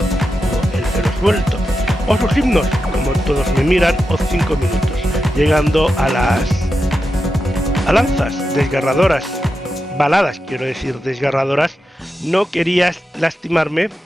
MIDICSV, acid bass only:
0, 0, Header, 1, 2, 480
1, 0, Start_track
1, 0, Tempo, 419580
1, 1683, Time_signature, 4, 2, 24, 8
1, 13825, End_track
2, 0, Start_track
2, 0, Title_t, "Acid bass"
2, 0, Program_c, 0, 38
2, 3, Note_on_c, 0, 54, 79
2, 72, Note_off_c, 0, 54, 0
2, 123, Note_on_c, 0, 54, 106
2, 165, Note_off_c, 0, 54, 0
2, 363, Note_on_c, 0, 54, 77
2, 433, Note_off_c, 0, 54, 0
2, 483, Note_on_c, 0, 54, 105
2, 524, Note_off_c, 0, 54, 0
2, 723, Note_on_c, 0, 54, 86
2, 792, Note_off_c, 0, 54, 0
2, 843, Note_on_c, 0, 54, 102
2, 885, Note_off_c, 0, 54, 0
2, 1083, Note_on_c, 0, 54, 80
2, 1152, Note_off_c, 0, 54, 0
2, 1203, Note_on_c, 0, 54, 106
2, 1245, Note_off_c, 0, 54, 0
2, 1443, Note_on_c, 0, 54, 80
2, 1513, Note_off_c, 0, 54, 0
2, 1563, Note_on_c, 0, 54, 109
2, 1605, Note_off_c, 0, 54, 0
2, 1804, Note_on_c, 0, 54, 80
2, 1873, Note_off_c, 0, 54, 0
2, 1923, Note_on_c, 0, 54, 105
2, 1965, Note_off_c, 0, 54, 0
2, 2163, Note_on_c, 0, 54, 85
2, 2233, Note_off_c, 0, 54, 0
2, 2283, Note_on_c, 0, 54, 102
2, 2325, Note_off_c, 0, 54, 0
2, 2523, Note_on_c, 0, 54, 77
2, 2593, Note_off_c, 0, 54, 0
2, 2643, Note_on_c, 0, 54, 101
2, 2685, Note_off_c, 0, 54, 0
2, 2883, Note_on_c, 0, 54, 77
2, 2952, Note_off_c, 0, 54, 0
2, 3003, Note_on_c, 0, 54, 106
2, 3045, Note_off_c, 0, 54, 0
2, 3243, Note_on_c, 0, 54, 75
2, 3312, Note_off_c, 0, 54, 0
2, 3363, Note_on_c, 0, 54, 110
2, 3405, Note_off_c, 0, 54, 0
2, 3603, Note_on_c, 0, 54, 80
2, 3673, Note_off_c, 0, 54, 0
2, 3723, Note_on_c, 0, 54, 106
2, 3765, Note_off_c, 0, 54, 0
2, 3963, Note_on_c, 0, 54, 78
2, 4033, Note_off_c, 0, 54, 0
2, 4083, Note_on_c, 0, 54, 104
2, 4125, Note_off_c, 0, 54, 0
2, 4324, Note_on_c, 0, 54, 79
2, 4393, Note_off_c, 0, 54, 0
2, 4443, Note_on_c, 0, 54, 105
2, 4485, Note_off_c, 0, 54, 0
2, 4683, Note_on_c, 0, 54, 80
2, 4752, Note_off_c, 0, 54, 0
2, 4803, Note_on_c, 0, 54, 102
2, 4845, Note_off_c, 0, 54, 0
2, 5043, Note_on_c, 0, 54, 83
2, 5113, Note_off_c, 0, 54, 0
2, 5163, Note_on_c, 0, 54, 100
2, 5205, Note_off_c, 0, 54, 0
2, 5403, Note_on_c, 0, 54, 80
2, 5472, Note_off_c, 0, 54, 0
2, 5523, Note_on_c, 0, 54, 100
2, 5565, Note_off_c, 0, 54, 0
2, 5763, Note_on_c, 0, 54, 78
2, 5832, Note_off_c, 0, 54, 0
2, 5883, Note_on_c, 0, 54, 105
2, 5925, Note_off_c, 0, 54, 0
2, 6123, Note_on_c, 0, 54, 76
2, 6192, Note_off_c, 0, 54, 0
2, 6243, Note_on_c, 0, 54, 107
2, 6285, Note_off_c, 0, 54, 0
2, 6483, Note_on_c, 0, 54, 86
2, 6552, Note_off_c, 0, 54, 0
2, 6603, Note_on_c, 0, 54, 103
2, 6645, Note_off_c, 0, 54, 0
2, 6843, Note_on_c, 0, 54, 76
2, 6913, Note_off_c, 0, 54, 0
2, 6963, Note_on_c, 0, 54, 103
2, 7005, Note_off_c, 0, 54, 0
2, 7204, Note_on_c, 0, 54, 81
2, 7273, Note_off_c, 0, 54, 0
2, 7323, Note_on_c, 0, 54, 105
2, 7365, Note_off_c, 0, 54, 0
2, 7443, Note_on_c, 0, 54, 79
2, 7513, Note_off_c, 0, 54, 0
2, 7563, Note_on_c, 0, 54, 104
2, 7605, Note_off_c, 0, 54, 0
2, 7803, Note_on_c, 0, 54, 77
2, 7873, Note_off_c, 0, 54, 0
2, 7923, Note_on_c, 0, 54, 104
2, 7965, Note_off_c, 0, 54, 0
2, 8163, Note_on_c, 0, 54, 78
2, 8233, Note_off_c, 0, 54, 0
2, 8283, Note_on_c, 0, 54, 101
2, 8325, Note_off_c, 0, 54, 0
2, 8523, Note_on_c, 0, 54, 77
2, 8593, Note_off_c, 0, 54, 0
2, 8643, Note_on_c, 0, 54, 102
2, 8685, Note_off_c, 0, 54, 0
2, 8883, Note_on_c, 0, 54, 83
2, 8952, Note_off_c, 0, 54, 0
2, 9003, Note_on_c, 0, 54, 99
2, 9045, Note_off_c, 0, 54, 0
2, 9244, Note_on_c, 0, 54, 79
2, 9313, Note_off_c, 0, 54, 0
2, 13825, End_track
0, 0, End_of_file